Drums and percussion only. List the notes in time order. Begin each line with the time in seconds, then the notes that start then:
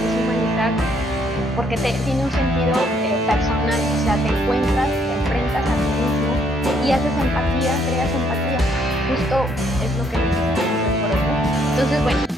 0.78 kick, open hi-hat
1.76 open hi-hat
2.33 kick
2.74 snare, open hi-hat
3.31 kick
3.71 open hi-hat
4.28 kick
4.68 kick, open hi-hat
5.26 kick
5.66 kick, open hi-hat
6.63 snare, open hi-hat
7.21 kick
7.61 open hi-hat
8.59 kick, crash
9.57 open hi-hat
10.15 kick
10.55 snare, open hi-hat
11.12 kick
11.53 open hi-hat
12.10 kick, crash